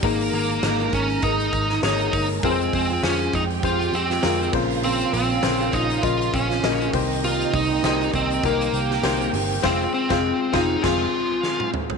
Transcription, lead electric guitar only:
X:1
M:4/4
L:1/16
Q:"Swing 16ths" 1/4=100
K:Fm
V:1 name="Lead electric guitar"
B,2 B,4 D2 E4 E3 z | C2 C2 D2 E2 F2 C4 z2 | C2 C4 E2 F2 D4 z2 | F2 E4 C2 B,6 z2 |
C2 C4 E2 F6 z2 |]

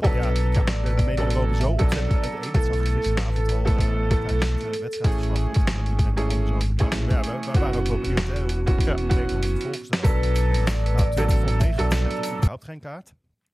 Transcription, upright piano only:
X:1
M:4/4
L:1/16
Q:"Swing 16ths" 1/4=96
K:Bdor
V:1 name="Upright piano"
[F,B,DA]6 z [F,B,DA]3 z [F,B,DA]4- [F,B,DA] | [E,A,B,A]6 z [E,A,B,A]3 [E,A,B,A]4 z2 | [E,A,CG]6 z [E,A,CG]3 z [E,A,CG]4- [E,A,CG] | [E,B,CF]6 z [E,B,CF]3 [E,B,CF]4 z2 |
[F,B,DA]6 z [F,B,DA]3 z [F,B,DA]4- [F,B,DA] |]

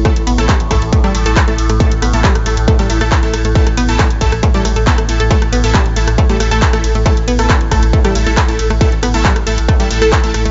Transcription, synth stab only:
X:1
M:4/4
L:1/16
Q:1/4=137
K:C
V:1 name="Synth stab"
[A,EA] z2 [A,EA]2 z [A,EA] z2 [A,EA] [A,EA] [A,EA] z [A,EA]2 z | [A,EA] z2 [A,EA]2 z [A,EA] z2 [A,EA] [A,EA] [A,EA] z [A,EA]2 z | [A,EA] z2 [A,EA]2 z [A,EA] z2 [A,EA] z2 [A,EA] z [A,EA] z | [A,EA] z2 [A,EA]2 z [A,EA] z2 [A,EA] [A,EA] [A,EA] z [A,EA]2 z |
[A,EA] z2 [A,EA]2 z [A,EA] z2 [A,EA] [A,EA] [A,EA] z [A,EA]2 z | [A,EA] z2 [A,EA]2 z [A,EA] z2 [A,EA] [A,EA] [A,EA] z [A,EA]2 z |]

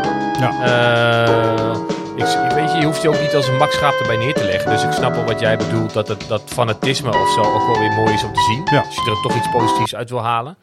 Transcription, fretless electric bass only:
X:1
M:4/4
L:1/16
Q:"Swing 16ths" 1/4=97
K:Bphr
V:1 name="Fretless electric bass" clef=bass
^C,,2 z C,, C,,2 z2 F,,,2 ^A,,,2 z _A,,, =A,,, ^A,,, | B,,,2 B,,,3 z A,,,2 z2 F,,,2 z A,,, D,, _E,, | E,,2 z E,, E,,2 z4 B,,,2 z D,, G,,, ^G,,, | A,,,2 A,,,3 z G,,,2 z2 F,,,2 z A,,, B,,, C,, |]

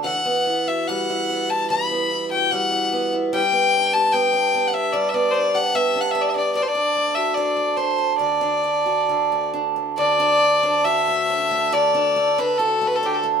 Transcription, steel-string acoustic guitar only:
X:1
M:4/4
L:1/16
Q:1/4=73
K:D
V:1 name="Steel-string acoustic guitar"
E, B, E F G, E B, E E, B, E F G, E B, E | G, B, D G B, D B, D G, B, D G B, D B, D | D,, D A, F D, A, D A, D,, D A, F D, A, D A, | D,, D A, D F A, D A, D,, D A, D F A, D A, |]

